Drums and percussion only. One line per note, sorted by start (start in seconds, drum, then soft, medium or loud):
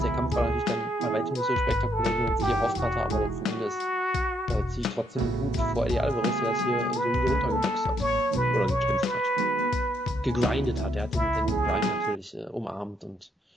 0.32 kick medium
0.32 closed hi-hat medium
0.67 snare loud
0.67 closed hi-hat medium
1.01 closed hi-hat medium
1.35 closed hi-hat medium
1.56 kick medium
1.69 kick medium
1.69 closed hi-hat medium
2.05 snare loud
2.05 closed hi-hat medium
2.27 kick medium
2.40 open hi-hat soft
2.75 closed hi-hat medium
3.10 kick medium
3.10 closed hi-hat medium
3.46 snare loud
3.46 closed hi-hat medium
3.80 closed hi-hat medium
4.14 kick medium
4.14 closed hi-hat medium
4.48 kick medium
4.48 closed hi-hat medium
4.83 snare loud
4.83 closed hi-hat medium
5.19 open hi-hat soft
5.53 kick medium
5.53 closed hi-hat medium
5.53 maracas medium
5.75 maracas medium
5.89 kick medium
5.89 closed hi-hat medium
5.89 maracas soft
6.10 maracas medium
6.24 snare loud
6.24 closed hi-hat medium
6.24 low conga soft
6.24 maracas medium
6.44 maracas soft
6.59 closed hi-hat medium
6.59 low conga medium
6.59 maracas soft
6.79 high conga medium
6.79 maracas soft
6.93 closed hi-hat loud
6.93 maracas medium
7.14 kick medium
7.14 maracas medium
7.27 kick medium
7.27 closed hi-hat medium
7.27 maracas soft
7.50 high conga soft
7.50 maracas soft
7.63 snare loud
7.63 closed hi-hat medium
7.63 maracas medium
7.83 kick loud
7.83 maracas soft
7.97 open hi-hat soft
7.97 high conga soft
7.97 low conga medium
7.97 maracas soft
8.18 maracas soft
8.32 closed hi-hat medium
8.32 maracas medium
8.54 maracas medium
8.67 kick medium
8.67 closed hi-hat medium
8.67 maracas soft
8.88 maracas soft
9.03 snare loud
9.03 closed hi-hat medium
9.03 maracas medium
9.24 maracas soft
9.38 closed hi-hat medium
9.38 low conga medium
9.38 maracas soft
9.59 high conga medium
9.59 maracas soft
9.73 kick medium
9.73 closed hi-hat medium
9.73 maracas medium
9.94 maracas medium
10.06 kick medium
10.06 closed hi-hat medium
10.06 maracas soft
10.30 high conga medium
10.30 maracas soft
10.42 snare loud
10.42 closed hi-hat medium
10.42 maracas medium
10.64 maracas soft
10.77 closed hi-hat medium
10.77 high conga soft
10.77 low conga medium
10.77 maracas soft
10.99 maracas soft
11.13 kick loud
11.13 closed hi-hat medium
11.13 maracas medium
11.34 maracas soft
11.48 kick medium
11.48 closed hi-hat medium
11.48 maracas soft
11.68 maracas soft
11.82 snare loud
11.82 closed hi-hat medium
11.82 low conga medium
11.82 maracas medium
12.04 maracas soft